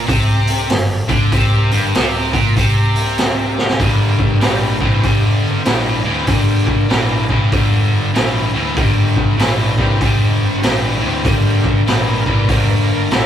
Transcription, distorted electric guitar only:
0.07 0.69 C3 loud
0.70 1.02 G2 medium
1.08 1.31 D3 loud
1.33 1.70 C3 loud
1.72 1.94 G2 loud
1.94 2.32 C3 loud
2.33 2.55 A#2 medium
2.56 3.80 C3 loud
3.80 4.38 G2 medium
3.80 4.38 D3 medium
4.41 4.77 G2 medium
4.41 4.77 E3 medium
4.80 5.02 G2 medium
4.80 5.02 E3 medium
5.03 5.62 G2 medium
5.03 5.62 D3 medium
5.65 6.01 G2 medium
5.65 6.01 E3 medium
6.05 6.25 G2 medium
6.05 6.26 E3 medium
6.27 6.85 G2 medium
6.27 6.85 D3 medium
6.88 7.25 G2 medium
6.88 7.25 E3 medium
7.30 7.50 G2 medium
7.30 7.50 E3 medium
7.52 8.10 G2 medium
7.52 8.10 D3 loud
8.14 8.50 G2 medium
8.14 8.50 E3 medium
8.53 8.74 G2 medium
8.53 8.75 E3 medium
8.76 9.34 G2 medium
8.76 9.35 D3 medium
9.38 9.74 G2 medium
9.38 9.74 E3 medium
9.77 9.98 G2 medium
9.77 9.99 E3 medium
10.01 10.58 G2 medium
10.01 10.59 D3 medium
10.63 10.98 G2 medium
10.63 10.99 E3 medium
11.01 11.22 G2 medium
11.01 11.22 E3 medium
11.24 11.82 G2 medium
11.24 11.82 D3 medium
11.86 12.22 G2 medium
11.86 12.23 E3 medium
12.26 12.47 G2 medium
12.26 12.47 E3 medium
12.49 13.07 G2 medium
12.49 13.07 D3 medium
13.10 13.26 G2 medium
13.10 13.26 E3 medium

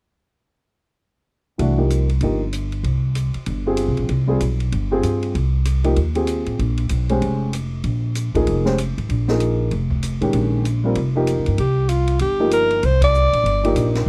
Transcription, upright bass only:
1.59 2.19 C2 medium
2.21 2.81 G1 medium
2.83 3.31 C2 medium
3.35 muted upright bass stroke soft
3.47 3.86 G1 medium
3.88 3.98 C2 medium
3.99 4.09 A#1 medium
4.09 4.38 C2 medium
4.41 4.70 B1 medium
4.72 5.01 G1 medium
5.04 5.33 G2 medium
5.35 5.94 C2 medium
5.97 6.44 D#2 medium
6.47 6.59 A1 soft
6.59 6.88 A#1 medium
6.91 7.20 B1 medium
7.22 7.81 F1 medium
7.84 8.31 A#1 medium
8.35 8.46 A1 medium
8.48 8.94 F1 medium
8.98 9.09 G#1 medium
9.09 9.68 A#1 medium
9.71 10.18 F1 medium
10.22 10.33 A1 medium
10.34 10.93 A#1 medium
10.96 11.35 F1 medium
11.38 11.47 C#2 soft
11.48 11.58 G2 medium
11.58 12.17 C2 medium
12.21 12.80 G1 medium
12.83 13.30 C2 medium
13.33 13.43 A#1 medium
13.44 13.73 G1 medium
13.75 14.05 A#1 medium

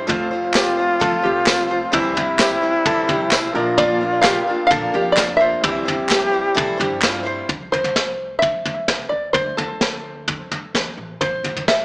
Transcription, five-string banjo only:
3.78 4.21 D5 loud
4.22 4.66 F5 loud
4.67 5.12 F5 loud
5.12 5.36 D5 medium
5.37 6.73 E5 loud
7.72 8.38 C5 medium
8.39 9.09 E5 medium
9.09 9.33 D5 medium
9.33 9.56 C5 medium
9.57 10.93 A4 medium
11.21 11.64 C5 medium
11.68 11.84 E5 medium

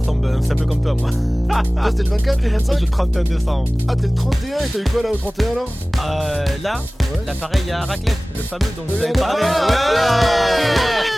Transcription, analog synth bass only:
0.00 4.30 A#1 medium
4.33 4.45 F1 medium
4.59 4.71 C2 medium
5.13 5.25 C2 medium
5.67 5.79 D#1 medium
5.81 5.91 F1 medium
6.07 6.30 F1 medium
6.34 6.45 F1 medium
6.47 6.59 F1 medium
6.74 6.86 C2 loud
7.27 7.39 C2 medium
7.69 7.83 D#2 medium
7.81 7.93 C2 medium
7.95 8.31 F1 medium
8.35 8.46 A#1 medium
8.61 8.73 A#1 loud
8.88 9.00 F2 medium
9.42 9.54 F2 medium
9.95 10.07 G1 medium
10.09 10.20 A#1 loud
10.36 10.58 A#1 medium
10.63 10.74 A#1 medium
10.76 10.88 A#1 loud

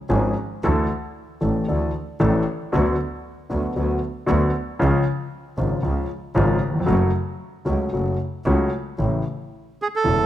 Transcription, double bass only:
0.10 0.33 G#1 medium
0.64 0.86 D2 medium
1.42 1.64 A1 medium
1.69 1.91 D2 medium
2.21 2.43 A1 medium
2.74 2.95 D2 medium
3.51 3.73 D2 medium
3.76 3.98 D2 medium
4.29 4.50 D2 medium
4.82 5.03 C#2 medium
5.58 5.80 G#1 medium
5.84 6.06 C#2 medium
6.36 6.58 G#1 medium
6.89 7.11 F#1 medium
7.67 7.89 C#2 medium
7.93 8.16 F#1 medium
8.45 8.68 C#2 medium
8.99 9.22 A1 medium
10.06 10.26 E1 medium

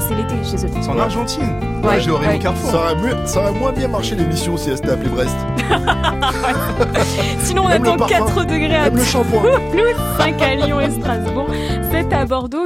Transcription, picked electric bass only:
0.11 0.29 F1 medium
0.33 0.51 F1 medium
0.54 0.72 C2 medium
0.76 1.37 A1 medium
1.41 1.59 G1 medium
1.62 1.80 A1 medium
1.83 2.01 A#1 medium
2.05 2.23 A#1 medium
2.26 2.44 F2 medium
2.47 3.09 E2 medium
3.12 3.30 D2 medium
3.34 3.70 A1 medium
3.77 3.95 A1 medium
3.98 4.16 A2 medium
4.20 4.81 F2 medium
4.83 5.02 D2 medium
5.05 5.23 A#1 medium
5.26 5.45 C2 medium
5.48 5.72 C2 medium
5.70 5.88 G1 medium
5.91 6.52 C2 medium
6.55 6.74 A#1 medium
6.77 6.95 G1 medium
6.99 7.17 F1 loud
7.20 7.38 F1 medium
7.41 7.60 C2 loud
7.63 8.24 A1 medium
8.27 8.45 G1 medium
8.49 8.67 A1 medium
8.70 8.88 A#1 loud
8.91 9.09 A#1 loud
9.13 9.31 F2 loud
9.34 9.95 D2 medium
9.98 10.16 A#1 medium
10.19 10.55 A1 medium
10.62 10.80 A1 loud
10.83 11.01 A2 loud
11.04 11.41 F2 medium
11.48 11.66 D2 medium
11.69 11.87 C2 medium
11.91 12.09 F1 loud
12.12 12.28 G1 loud

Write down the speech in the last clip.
c'est l'été chez eux. C'est en Ouais. Argentine. Ouais. Ouais, je l'aurais Ouais. au Carrefour. ça aurait, mieux, ça aurait moins bien marché l'émission si elle s'était appelée Brest. Sinon, on Même attend parfum. 4 degrés à Même le shampoing. Toulouse, 5 à Lyon et Strasbourg, 7 à Bordeaux,